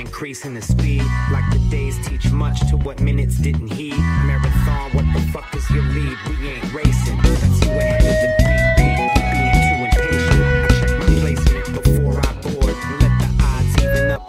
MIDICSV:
0, 0, Header, 1, 6, 480
1, 0, Start_track
1, 0, Key_signature, 5, "major"
1, 0, Tempo, 769231
1, 434, Time_signature, 4, 2, 24, 8
1, 8836, End_track
2, 0, Start_track
2, 0, Title_t, "Flute"
2, 0, Program_c, 0, 73
2, 4774, Note_on_c, 0, 75, 82
2, 4988, Note_off_c, 0, 75, 0
2, 5011, Note_on_c, 0, 75, 90
2, 5249, Note_on_c, 0, 76, 108
2, 5258, Note_off_c, 0, 75, 0
2, 5488, Note_on_c, 0, 78, 102
2, 5497, Note_off_c, 0, 76, 0
2, 5607, Note_on_c, 0, 80, 99
2, 5617, Note_off_c, 0, 78, 0
2, 5727, Note_on_c, 0, 78, 115
2, 5736, Note_off_c, 0, 80, 0
2, 6215, Note_on_c, 0, 71, 93
2, 6225, Note_off_c, 0, 78, 0
2, 7165, Note_off_c, 0, 71, 0
2, 8613, Note_on_c, 0, 73, 90
2, 8828, Note_off_c, 0, 73, 0
2, 8836, End_track
3, 0, Start_track
3, 0, Title_t, "Tonewheel organ"
3, 0, Program_c, 1, 16
3, 4399, Note_on_c, 1, 47, 59
3, 4463, Note_off_c, 1, 47, 0
3, 4522, Note_on_c, 1, 51, 72
3, 4522, Note_on_c, 1, 54, 70
3, 4525, Note_on_c, 1, 59, 88
3, 4585, Note_off_c, 1, 51, 0
3, 4585, Note_off_c, 1, 54, 0
3, 4586, Note_off_c, 1, 59, 0
3, 4645, Note_on_c, 1, 47, 51
3, 4706, Note_off_c, 1, 47, 0
3, 4885, Note_on_c, 1, 47, 57
3, 4946, Note_off_c, 1, 47, 0
3, 5002, Note_on_c, 1, 51, 78
3, 5003, Note_on_c, 1, 54, 71
3, 5006, Note_on_c, 1, 59, 87
3, 5065, Note_off_c, 1, 51, 0
3, 5065, Note_off_c, 1, 54, 0
3, 5067, Note_off_c, 1, 59, 0
3, 5124, Note_on_c, 1, 47, 63
3, 5185, Note_off_c, 1, 47, 0
3, 5364, Note_on_c, 1, 47, 63
3, 5425, Note_off_c, 1, 47, 0
3, 5483, Note_on_c, 1, 51, 73
3, 5483, Note_on_c, 1, 54, 67
3, 5485, Note_on_c, 1, 59, 78
3, 5545, Note_off_c, 1, 51, 0
3, 5545, Note_off_c, 1, 54, 0
3, 5546, Note_off_c, 1, 59, 0
3, 5604, Note_on_c, 1, 54, 68
3, 5610, Note_on_c, 1, 59, 76
3, 5665, Note_off_c, 1, 54, 0
3, 5668, Note_off_c, 1, 59, 0
3, 5845, Note_on_c, 1, 47, 63
3, 5906, Note_off_c, 1, 47, 0
3, 5959, Note_on_c, 1, 51, 74
3, 5959, Note_on_c, 1, 54, 66
3, 5961, Note_on_c, 1, 59, 73
3, 6023, Note_off_c, 1, 51, 0
3, 6023, Note_off_c, 1, 54, 0
3, 6025, Note_off_c, 1, 59, 0
3, 6079, Note_on_c, 1, 47, 58
3, 6143, Note_off_c, 1, 47, 0
3, 6318, Note_on_c, 1, 47, 60
3, 6319, Note_on_c, 1, 40, 58
3, 6382, Note_off_c, 1, 47, 0
3, 6383, Note_off_c, 1, 40, 0
3, 6435, Note_on_c, 1, 52, 75
3, 6437, Note_on_c, 1, 56, 71
3, 6440, Note_on_c, 1, 59, 88
3, 6501, Note_off_c, 1, 52, 0
3, 6503, Note_off_c, 1, 56, 0
3, 6504, Note_off_c, 1, 59, 0
3, 6560, Note_on_c, 1, 40, 52
3, 6560, Note_on_c, 1, 47, 54
3, 6623, Note_off_c, 1, 40, 0
3, 6624, Note_off_c, 1, 47, 0
3, 6795, Note_on_c, 1, 40, 56
3, 6796, Note_on_c, 1, 47, 55
3, 6861, Note_off_c, 1, 40, 0
3, 6862, Note_off_c, 1, 47, 0
3, 6913, Note_on_c, 1, 52, 81
3, 6916, Note_on_c, 1, 56, 76
3, 6918, Note_on_c, 1, 59, 85
3, 6981, Note_off_c, 1, 52, 0
3, 6982, Note_off_c, 1, 56, 0
3, 6983, Note_off_c, 1, 59, 0
3, 7042, Note_on_c, 1, 47, 60
3, 7043, Note_on_c, 1, 40, 61
3, 7104, Note_off_c, 1, 47, 0
3, 7105, Note_off_c, 1, 40, 0
3, 7284, Note_on_c, 1, 40, 62
3, 7284, Note_on_c, 1, 47, 63
3, 7346, Note_off_c, 1, 40, 0
3, 7346, Note_off_c, 1, 47, 0
3, 7400, Note_on_c, 1, 52, 74
3, 7403, Note_on_c, 1, 56, 73
3, 7405, Note_on_c, 1, 59, 81
3, 7464, Note_off_c, 1, 52, 0
3, 7466, Note_off_c, 1, 56, 0
3, 7467, Note_off_c, 1, 59, 0
3, 7522, Note_on_c, 1, 56, 64
3, 7527, Note_on_c, 1, 59, 70
3, 7585, Note_off_c, 1, 56, 0
3, 7588, Note_off_c, 1, 59, 0
3, 7763, Note_on_c, 1, 47, 60
3, 7764, Note_on_c, 1, 40, 64
3, 7826, Note_off_c, 1, 40, 0
3, 7826, Note_off_c, 1, 47, 0
3, 7881, Note_on_c, 1, 52, 69
3, 7881, Note_on_c, 1, 56, 68
3, 7884, Note_on_c, 1, 59, 83
3, 7945, Note_off_c, 1, 52, 0
3, 7945, Note_off_c, 1, 56, 0
3, 7947, Note_off_c, 1, 59, 0
3, 8004, Note_on_c, 1, 47, 57
3, 8005, Note_on_c, 1, 40, 58
3, 8066, Note_off_c, 1, 47, 0
3, 8067, Note_off_c, 1, 40, 0
3, 8836, End_track
4, 0, Start_track
4, 0, Title_t, "Clean electric guitar"
4, 0, Program_c, 2, 27
4, 4276, Note_on_c, 2, 47, 91
4, 4419, Note_off_c, 2, 47, 0
4, 4637, Note_on_c, 2, 42, 73
4, 4708, Note_off_c, 2, 42, 0
4, 4756, Note_on_c, 2, 46, 79
4, 4899, Note_off_c, 2, 46, 0
4, 5235, Note_on_c, 2, 47, 84
4, 5378, Note_off_c, 2, 47, 0
4, 5475, Note_on_c, 2, 49, 76
4, 5547, Note_off_c, 2, 49, 0
4, 5715, Note_on_c, 2, 47, 75
4, 5858, Note_off_c, 2, 47, 0
4, 5952, Note_on_c, 2, 51, 63
4, 6025, Note_off_c, 2, 51, 0
4, 6314, Note_on_c, 2, 52, 76
4, 6385, Note_off_c, 2, 52, 0
4, 6434, Note_on_c, 2, 49, 73
4, 6578, Note_off_c, 2, 49, 0
4, 6674, Note_on_c, 2, 47, 94
4, 6746, Note_off_c, 2, 47, 0
4, 6915, Note_on_c, 2, 51, 79
4, 7058, Note_off_c, 2, 51, 0
4, 7395, Note_on_c, 2, 49, 76
4, 7539, Note_off_c, 2, 49, 0
4, 8119, Note_on_c, 2, 47, 99
4, 8262, Note_off_c, 2, 47, 0
4, 8836, End_track
5, 0, Start_track
5, 0, Title_t, "Fingered electric bass"
5, 0, Program_c, 3, 33
5, 433, Note_on_c, 3, 35, 102
5, 777, Note_off_c, 3, 35, 0
5, 797, Note_on_c, 3, 30, 76
5, 909, Note_off_c, 3, 30, 0
5, 921, Note_on_c, 3, 34, 80
5, 1261, Note_off_c, 3, 34, 0
5, 1401, Note_on_c, 3, 35, 87
5, 1626, Note_off_c, 3, 35, 0
5, 1634, Note_on_c, 3, 37, 78
5, 1749, Note_off_c, 3, 37, 0
5, 1877, Note_on_c, 3, 35, 94
5, 2104, Note_off_c, 3, 35, 0
5, 2115, Note_on_c, 3, 39, 75
5, 2230, Note_off_c, 3, 39, 0
5, 2483, Note_on_c, 3, 40, 78
5, 2593, Note_off_c, 3, 40, 0
5, 2599, Note_on_c, 3, 37, 86
5, 2825, Note_off_c, 3, 37, 0
5, 2839, Note_on_c, 3, 35, 87
5, 2951, Note_off_c, 3, 35, 0
5, 3080, Note_on_c, 3, 39, 88
5, 3305, Note_off_c, 3, 39, 0
5, 3556, Note_on_c, 3, 37, 69
5, 3783, Note_off_c, 3, 37, 0
5, 4274, Note_on_c, 3, 35, 105
5, 4616, Note_off_c, 3, 35, 0
5, 4633, Note_on_c, 3, 30, 78
5, 4747, Note_off_c, 3, 30, 0
5, 4757, Note_on_c, 3, 34, 86
5, 5097, Note_off_c, 3, 34, 0
5, 5239, Note_on_c, 3, 35, 94
5, 5464, Note_off_c, 3, 35, 0
5, 5477, Note_on_c, 3, 37, 86
5, 5590, Note_off_c, 3, 37, 0
5, 5716, Note_on_c, 3, 35, 107
5, 5942, Note_off_c, 3, 35, 0
5, 5951, Note_on_c, 3, 39, 85
5, 6067, Note_off_c, 3, 39, 0
5, 6310, Note_on_c, 3, 40, 92
5, 6425, Note_off_c, 3, 40, 0
5, 6436, Note_on_c, 3, 37, 91
5, 6663, Note_off_c, 3, 37, 0
5, 6676, Note_on_c, 3, 35, 91
5, 6790, Note_off_c, 3, 35, 0
5, 6914, Note_on_c, 3, 39, 98
5, 7142, Note_off_c, 3, 39, 0
5, 7397, Note_on_c, 3, 37, 78
5, 7624, Note_off_c, 3, 37, 0
5, 8117, Note_on_c, 3, 35, 99
5, 8459, Note_off_c, 3, 35, 0
5, 8482, Note_on_c, 3, 30, 88
5, 8593, Note_off_c, 3, 30, 0
5, 8598, Note_on_c, 3, 34, 86
5, 8836, Note_off_c, 3, 34, 0
5, 8836, End_track
6, 0, Start_track
6, 0, Title_t, "Drums"
6, 4274, Note_on_c, 9, 36, 98
6, 4274, Note_on_c, 9, 42, 67
6, 4336, Note_off_c, 9, 36, 0
6, 4336, Note_off_c, 9, 42, 0
6, 4402, Note_on_c, 9, 42, 56
6, 4465, Note_off_c, 9, 42, 0
6, 4517, Note_on_c, 9, 36, 96
6, 4521, Note_on_c, 9, 37, 61
6, 4526, Note_on_c, 9, 46, 54
6, 4580, Note_off_c, 9, 36, 0
6, 4584, Note_off_c, 9, 37, 0
6, 4589, Note_off_c, 9, 46, 0
6, 4643, Note_on_c, 9, 42, 33
6, 4705, Note_off_c, 9, 42, 0
6, 4756, Note_on_c, 9, 36, 111
6, 4757, Note_on_c, 9, 37, 99
6, 4762, Note_on_c, 9, 42, 89
6, 4818, Note_off_c, 9, 36, 0
6, 4819, Note_off_c, 9, 37, 0
6, 4825, Note_off_c, 9, 42, 0
6, 4871, Note_on_c, 9, 42, 57
6, 4933, Note_off_c, 9, 42, 0
6, 4992, Note_on_c, 9, 36, 95
6, 4994, Note_on_c, 9, 46, 67
6, 5055, Note_off_c, 9, 36, 0
6, 5057, Note_off_c, 9, 46, 0
6, 5121, Note_on_c, 9, 42, 36
6, 5184, Note_off_c, 9, 42, 0
6, 5236, Note_on_c, 9, 36, 98
6, 5238, Note_on_c, 9, 42, 86
6, 5298, Note_off_c, 9, 36, 0
6, 5301, Note_off_c, 9, 42, 0
6, 5352, Note_on_c, 9, 42, 55
6, 5414, Note_off_c, 9, 42, 0
6, 5475, Note_on_c, 9, 36, 88
6, 5476, Note_on_c, 9, 42, 75
6, 5537, Note_off_c, 9, 36, 0
6, 5538, Note_off_c, 9, 42, 0
6, 5595, Note_on_c, 9, 42, 38
6, 5657, Note_off_c, 9, 42, 0
6, 5713, Note_on_c, 9, 42, 81
6, 5715, Note_on_c, 9, 36, 108
6, 5717, Note_on_c, 9, 37, 101
6, 5775, Note_off_c, 9, 42, 0
6, 5777, Note_off_c, 9, 36, 0
6, 5779, Note_off_c, 9, 37, 0
6, 5830, Note_on_c, 9, 42, 47
6, 5893, Note_off_c, 9, 42, 0
6, 5949, Note_on_c, 9, 36, 91
6, 5955, Note_on_c, 9, 42, 67
6, 6011, Note_off_c, 9, 36, 0
6, 6017, Note_off_c, 9, 42, 0
6, 6189, Note_on_c, 9, 42, 71
6, 6192, Note_on_c, 9, 36, 98
6, 6252, Note_off_c, 9, 42, 0
6, 6254, Note_off_c, 9, 36, 0
6, 6318, Note_on_c, 9, 42, 51
6, 6381, Note_off_c, 9, 42, 0
6, 6435, Note_on_c, 9, 36, 97
6, 6435, Note_on_c, 9, 37, 73
6, 6440, Note_on_c, 9, 42, 71
6, 6497, Note_off_c, 9, 36, 0
6, 6497, Note_off_c, 9, 37, 0
6, 6502, Note_off_c, 9, 42, 0
6, 6674, Note_on_c, 9, 36, 120
6, 6676, Note_on_c, 9, 37, 101
6, 6681, Note_on_c, 9, 42, 87
6, 6737, Note_off_c, 9, 36, 0
6, 6738, Note_off_c, 9, 37, 0
6, 6744, Note_off_c, 9, 42, 0
6, 6787, Note_on_c, 9, 42, 56
6, 6850, Note_off_c, 9, 42, 0
6, 6911, Note_on_c, 9, 36, 95
6, 6911, Note_on_c, 9, 46, 73
6, 6973, Note_off_c, 9, 46, 0
6, 6974, Note_off_c, 9, 36, 0
6, 7036, Note_on_c, 9, 42, 37
6, 7099, Note_off_c, 9, 42, 0
6, 7154, Note_on_c, 9, 42, 81
6, 7155, Note_on_c, 9, 36, 114
6, 7217, Note_off_c, 9, 36, 0
6, 7217, Note_off_c, 9, 42, 0
6, 7270, Note_on_c, 9, 42, 50
6, 7332, Note_off_c, 9, 42, 0
6, 7395, Note_on_c, 9, 36, 79
6, 7395, Note_on_c, 9, 42, 71
6, 7457, Note_off_c, 9, 42, 0
6, 7458, Note_off_c, 9, 36, 0
6, 7632, Note_on_c, 9, 42, 87
6, 7636, Note_on_c, 9, 36, 101
6, 7636, Note_on_c, 9, 37, 121
6, 7694, Note_off_c, 9, 42, 0
6, 7698, Note_off_c, 9, 36, 0
6, 7698, Note_off_c, 9, 37, 0
6, 7752, Note_on_c, 9, 42, 43
6, 7815, Note_off_c, 9, 42, 0
6, 7872, Note_on_c, 9, 36, 83
6, 7879, Note_on_c, 9, 42, 78
6, 7934, Note_off_c, 9, 36, 0
6, 7942, Note_off_c, 9, 42, 0
6, 7996, Note_on_c, 9, 42, 38
6, 8058, Note_off_c, 9, 42, 0
6, 8115, Note_on_c, 9, 36, 97
6, 8115, Note_on_c, 9, 42, 67
6, 8178, Note_off_c, 9, 36, 0
6, 8178, Note_off_c, 9, 42, 0
6, 8247, Note_on_c, 9, 42, 55
6, 8309, Note_off_c, 9, 42, 0
6, 8359, Note_on_c, 9, 36, 95
6, 8366, Note_on_c, 9, 46, 53
6, 8422, Note_off_c, 9, 36, 0
6, 8428, Note_off_c, 9, 46, 0
6, 8598, Note_on_c, 9, 36, 119
6, 8600, Note_on_c, 9, 37, 91
6, 8605, Note_on_c, 9, 42, 89
6, 8660, Note_off_c, 9, 36, 0
6, 8662, Note_off_c, 9, 37, 0
6, 8668, Note_off_c, 9, 42, 0
6, 8711, Note_on_c, 9, 42, 56
6, 8774, Note_off_c, 9, 42, 0
6, 8836, End_track
0, 0, End_of_file